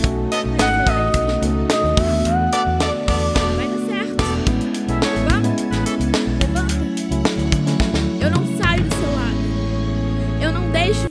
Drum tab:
CC |----------------|--------x-----x-|----------------|----------------|
RD |----------------|----------------|----------------|----------------|
HH |x-x-x-x-x-x-x-o-|x-x-x-o---------|xxxx-xxxxxxx--xx|x-xx-xxx--------|
SD |----o----o--o---|----o---o-----o-|----o----o--o---|----o--ooo------|
T1 |----------------|----------------|----------------|-----------o----|
T2 |----------------|----------------|----------------|------------o---|
FT |----------------|----------------|----------------|--------------oo|
BD |o-----o-o-----o-|------o-o-----o-|o-----o-------o-|------o-o-------|

CC |----------------|
RD |b---------------|
HH |----------------|
SD |o---------------|
T1 |----------------|
T2 |----------------|
FT |o---------------|
BD |----------------|